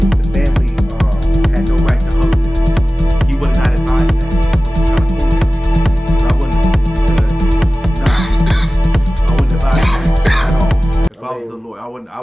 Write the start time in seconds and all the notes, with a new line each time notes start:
Already playing: E3 E4 A4 D5 G5
0.01 E1 G3, closed hi-hat
0.12 kick, closed hi-hat
0.24 E1 E3, closed hi-hat
0.34 E1 F#3, closed hi-hat
0.46 E1, closed hi-hat
0.56 E3, kick, closed hi-hat
0.68 E1, closed hi-hat
0.78 E1 G3, kick, closed hi-hat
0.90 E1, closed hi-hat
1.00 E3, kick, closed hi-hat
1.12 E1 F#3, closed hi-hat
1.22 E1, closed hi-hat
1.34 E1 E3, closed hi-hat
1.44 kick, closed hi-hat
1.56 E1 G3, closed hi-hat
1.66 E1, closed hi-hat
1.78 E1 E3, closed hi-hat
1.89 E3, kick, closed hi-hat
2.00 E1 F#3, closed hi-hat
2.11 E1, open hi-hat
2.22 E1 E3 A5, closed hi-hat
2.33 kick, closed hi-hat
2.44 E1 E3, closed hi-hat
2.55 E1, open hi-hat
2.66 E1 E3, closed hi-hat
2.77 F#3, kick, closed hi-hat
2.88 E1, closed hi-hat
2.99 E1 E3, open hi-hat
3.10 E1, closed hi-hat
3.21 E3, kick, closed hi-hat
3.33 E1, closed hi-hat
3.43 E1 E3, open hi-hat
3.54 E1 F#3, closed hi-hat
3.65 kick, closed hi-hat
3.77 E1 E3, closed hi-hat
3.87 E1, open hi-hat
3.99 E1 E3, closed hi-hat
4.09 kick, closed hi-hat
4.21 E1 E3, closed hi-hat
4.31 E1 F#3, open hi-hat
4.43 E1, closed hi-hat
4.53 E3, kick, closed hi-hat
4.65 E1, closed hi-hat
4.75 E1 E3, open hi-hat
4.87 E1, closed hi-hat
4.97 E3, kick, closed hi-hat
5.09 E1 F#3, closed hi-hat
5.19 E1, open hi-hat
5.31 E1 E3, closed hi-hat
5.42 kick, closed hi-hat
5.53 E1 E3, closed hi-hat
5.64 E1, open hi-hat
5.75 E1 E3, closed hi-hat
5.86 F#3, kick, closed hi-hat
5.97 E1, closed hi-hat
6.08 E1 E3, open hi-hat
6.19 E1, closed hi-hat
6.30 E3, kick, closed hi-hat
6.41 E1, closed hi-hat
6.52 E1 E3, open hi-hat
6.63 E1 F#3, closed hi-hat
6.74 kick, closed hi-hat
6.85 E1 E3, closed hi-hat
6.96 E1, open hi-hat
7.07 E1 E3, closed hi-hat
7.18 kick, closed hi-hat
7.29 E1 E3, closed hi-hat
7.40 E1 F#3, open hi-hat
7.51 E1, closed hi-hat
7.62 E3, kick, closed hi-hat
7.73 E1, closed hi-hat
7.84 E1 E3, kick, open hi-hat
7.96 E1, closed hi-hat
8.06 E3, kick, closed hi-hat
8.18 E1 F#3, closed hi-hat
8.28 E1, open hi-hat
8.40 E1 E3, closed hi-hat
8.50 kick, closed hi-hat
8.62 E1 E3, closed hi-hat
8.72 E1, open hi-hat
8.84 E1 E3, closed hi-hat
8.94 E3 E4, kick, closed hi-hat
9.06 E1 F#3, closed hi-hat
9.16 E1, open hi-hat
9.28 E1 E3 G5, closed hi-hat
9.39 kick, closed hi-hat
9.50 E1 E3, closed hi-hat
9.61 E1, open hi-hat
9.72 E1 E3, closed hi-hat
9.83 F#3, kick, closed hi-hat
9.94 E1, closed hi-hat
10.05 E1 E3, open hi-hat
10.16 E1, closed hi-hat
10.27 E3, kick, closed hi-hat
10.38 E1, closed hi-hat
10.49 E1 E3, open hi-hat
10.60 E1 F#3, closed hi-hat
10.71 kick, closed hi-hat
10.82 E1 E3, closed hi-hat
10.93 E1, open hi-hat
11.04 E3